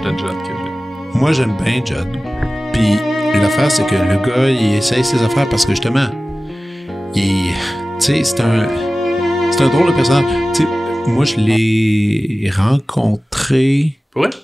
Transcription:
0.00 2.26 F#2 medium
0.00 1.48 A#3 soft
0.00 1.49 C#4 medium
0.00 2.26 C#4 medium
0.00 0.99 A#4 medium
1.04 1.13 B4 soft
1.11 1.97 A#4 medium
1.49 2.21 A#3 medium
1.49 1.86 C#4 medium
1.88 2.25 C#4 medium
2.24 4.55 B2 medium
2.24 3.79 B3 soft
2.24 4.58 D#4 loud
2.24 3.79 D#4 soft
2.24 3.80 F#4 medium
3.80 4.52 B3 medium
3.80 4.17 D#4 medium
3.80 4.57 F#4 medium
3.80 4.60 D#5 medium
4.18 4.52 D#4 medium
4.57 5.72 C#3 medium
4.57 6.89 C#4 medium
4.57 6.49 F4 loud
4.57 6.83 F4 medium
4.57 6.83 G#4 medium
4.57 4.95 C#5 medium
4.97 5.69 A#4 medium
5.73 6.11 C#3 soft
5.73 6.55 G#4 medium
6.12 6.49 D#3 medium
6.49 6.87 F3 medium
6.87 9.17 F#2 medium
6.87 8.41 A#3 medium
6.87 8.42 C#4 medium
6.87 11.50 F4 loud
6.87 7.24 G#4 medium
7.28 7.63 A#4 medium
7.66 8.06 A#4 medium
8.04 8.45 C#5 medium
8.42 9.14 A#3 medium
8.42 8.79 C#4 medium
8.42 9.15 A#4 medium
8.42 8.81 D#5 medium
8.80 9.18 C#4 medium
8.80 9.21 C#5 medium
9.18 11.49 F#2 medium
9.18 10.70 A#3 soft
9.18 10.70 C#4 medium
9.18 10.34 A#4 medium
10.34 11.16 A#4 loud
10.71 11.44 A#3 medium
10.71 11.10 C#4 medium
11.11 11.49 C#4 medium
11.48 11.57 B2 medium
11.48 11.57 B3 medium
11.48 11.57 D#4 loud
11.48 11.57 D#4 medium
11.48 11.57 F#4 medium
11.48 11.57 G#4 medium

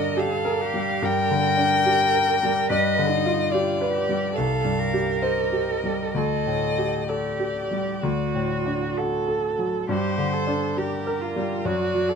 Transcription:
0.00 0.98 G2 soft
0.00 1.30 D3 soft
0.00 0.34 D4 soft
0.00 0.18 A#4 soft
0.00 0.21 D#5 medium
0.16 0.63 G4 soft
0.16 0.62 A4 soft
0.16 1.06 F5 medium
0.45 0.91 A#4 soft
0.61 1.04 G4 medium
0.74 1.19 G3 soft
1.02 2.64 G2 soft
1.02 1.43 A#4 medium
1.02 2.69 G5 medium
1.30 1.75 D3 soft
1.44 2.71 A#4 medium
1.57 2.02 D4 soft
1.86 2.30 G4 soft
2.14 2.58 A#4 soft
2.43 2.70 G3 soft
2.69 4.34 G2 soft
2.69 3.11 B4 medium
2.69 3.53 D#5 medium
2.98 3.42 D3 soft
3.09 3.52 D#4 soft
3.26 3.70 F4 soft
3.50 3.92 F4 soft
3.50 3.98 G4 soft
3.50 4.38 D5 medium
3.81 4.26 B4 soft
3.93 4.34 G4 soft
4.09 4.37 G3 soft
4.35 6.12 C2 soft
4.35 4.80 A4 soft
4.35 5.24 F5 medium
4.65 5.11 G2 soft
4.79 6.18 A#4 medium
4.93 5.41 G4 soft
5.22 5.71 C5 soft
5.22 6.14 D#5 soft
5.52 6.02 G4 soft
5.84 6.15 G3 soft
6.14 7.99 D2 soft
6.14 7.01 A4 soft
6.14 7.10 D#5 medium
6.46 6.97 A2 soft
6.78 7.28 G4 soft
7.08 8.04 G4 soft
7.08 7.59 A4 soft
7.08 8.96 D5 soft
7.39 7.90 G4 soft
7.71 8.03 G3 soft
8.03 9.84 D2 soft
8.03 8.99 F#4 soft
8.35 8.84 A2 soft
8.66 9.15 D4 soft
8.97 9.46 F#4 soft
8.97 9.89 A4 soft
9.28 9.77 A4 soft
9.58 9.88 F#3 soft
9.89 11.60 G2 soft
9.89 10.34 G4 soft
9.89 10.79 C5 medium
10.18 10.64 D3 soft
10.33 10.79 A4 soft
10.47 10.94 D4 soft
10.77 11.24 G4 soft
10.77 11.22 G4 soft
10.77 11.67 A#4 medium
11.07 11.53 A#4 soft
11.21 11.66 F4 soft
11.36 11.65 G3 soft
11.65 12.16 F#2 soft
11.65 12.11 F#4 soft
11.65 12.16 D5 medium
11.94 12.16 F#3 soft
12.09 12.16 A4 soft

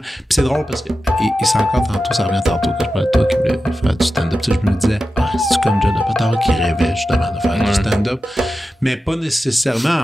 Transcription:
0.38 bombo low medium
0.38 cowbell medium
0.38 djembe bass medium
0.55 bombo rim medium
0.55 djembe slap soft
0.55 djembe tone soft
0.73 cowbell soft
0.73 djembe slap medium
0.90 djembe tone medium
1.07 1.27 A5 medium
1.07 bombo rim medium
1.07 bombo low medium
1.07 cowbell soft
1.07 djembe slap medium
1.07 djembe bass medium
1.26 1.44 G5 medium
1.26 djembe tone soft
1.42 1.77 A5 loud
1.42 bombo rim soft
1.42 cowbell soft
1.42 djembe slap soft
1.59 bombo rim medium
1.59 cowbell soft
1.59 djembe slap medium
1.59 djembe slap soft
1.77 1.84 G5 medium
1.77 bombo low medium
1.77 djembe tone medium
1.77 djembe bass medium
1.94 2.43 F5 medium
1.94 cowbell soft
1.94 djembe slap medium
1.94 djembe tone medium
2.11 bombo rim medium
2.11 djembe slap soft
2.29 bombo rim soft
2.29 cowbell soft
2.46 3.01 F5 medium
2.46 bombo low medium
2.46 cowbell medium
2.46 djembe slap medium
2.46 djembe bass medium
2.63 bombo rim medium
2.63 djembe slap medium
2.63 djembe tone medium
2.80 cowbell soft
2.80 djembe slap medium
3.00 3.50 C5 medium
3.14 bombo rim medium
3.14 bombo low medium
3.14 cowbell soft
3.14 djembe tone medium
3.14 djembe bass medium
3.32 djembe slap medium
3.32 djembe tone medium
3.49 bombo rim soft
3.49 cowbell soft
3.49 djembe slap soft
3.49 djembe tone medium
3.65 bombo rim medium
3.65 djembe slap medium
3.65 djembe tone medium
3.82 bombo low medium
3.82 djembe tone medium
3.82 djembe bass medium
4.00 cowbell soft
4.00 djembe tone medium
4.00 djembe tone loud
4.17 bombo rim loud
4.17 djembe slap medium
4.34 bombo rim soft
4.34 cowbell soft
4.34 djembe tone medium
4.50 bombo low medium
4.50 cowbell medium
4.50 djembe tone medium
4.50 djembe bass medium
4.67 bombo rim medium
4.67 djembe slap medium
4.67 djembe tone medium
4.84 cowbell soft
4.84 djembe tone loud
5.01 djembe slap medium
5.17 5.33 A5 medium
5.17 bombo rim medium
5.17 bombo low medium
5.17 cowbell soft
5.17 djembe tone medium
5.17 djembe bass medium
5.34 5.70 G5 medium
5.34 djembe tone medium
5.51 bombo rim soft
5.51 cowbell soft
5.51 djembe tone medium
5.66 6.02 A5 loud
5.66 bombo rim medium
5.66 cowbell soft
5.66 djembe slap medium
5.83 bombo low medium
5.83 djembe bass medium
6.00 6.18 G5 medium
6.00 cowbell soft
6.00 djembe tone medium
6.16 6.32 F5 medium
6.16 bombo rim loud
6.16 djembe slap soft
6.32 6.50 G5 medium
6.32 bombo rim soft
6.32 cowbell medium
6.47 8.08 F5 medium
6.47 bombo low loud
6.47 cowbell medium
6.47 djembe tone loud
6.47 djembe bass medium
6.64 bombo rim medium
6.64 djembe slap medium
6.64 djembe tone medium
6.80 bombo rim soft
6.80 cowbell medium
6.80 djembe tone loud
7.12 bombo rim medium
7.12 bombo low loud
7.12 cowbell medium
7.12 djembe tone medium
7.12 djembe bass medium
7.28 djembe tone medium
7.44 bombo rim soft
7.44 cowbell soft
7.44 djembe tone loud
7.60 bombo rim medium
7.60 cowbell soft
7.60 djembe slap medium
7.60 djembe tone medium
7.76 bombo low medium
7.76 djembe bass medium
7.92 cowbell soft
7.92 djembe slap loud
7.92 djembe slap soft
7.92 djembe tone medium
8.23 cowbell soft
8.23 djembe slap soft
8.39 8.53 F5 medium
8.39 bombo low medium
8.39 cowbell medium
8.39 djembe slap loud
8.39 djembe bass medium

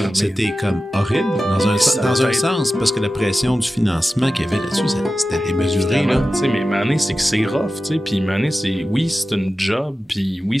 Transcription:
0.05 0.65 G3 medium
0.44 1.09 G4 soft
0.69 1.31 G3 medium
0.93 1.14 D5 medium
1.11 1.81 G4 medium
1.11 1.36 B4 loud
1.35 1.99 G3 medium
1.35 1.59 D5 loud
1.59 1.82 B4 loud
1.81 2.04 A4 medium
2.03 2.69 G3 medium
2.03 3.48 G4 loud
2.47 2.72 F4 soft
2.74 3.42 G3 medium
2.74 4.22 B3 soft
2.74 3.17 F4 medium
3.19 5.03 F4 soft
3.47 4.18 G3 medium
3.93 4.51 D5 soft
4.22 4.71 F3 medium
4.52 4.79 D5 loud
4.72 5.06 G3 medium
4.78 5.06 A#4 medium
5.05 5.86 G#2 medium
5.05 5.31 G#4 loud
5.33 5.92 G#4 loud
5.58 5.89 D#4 soft
5.93 9.43 G2 medium
6.03 9.48 D3 medium
6.13 7.37 B3 medium
6.23 7.43 D4 medium
6.33 9.48 F4 soft
7.38 9.48 G4 medium
7.44 9.48 B4 medium

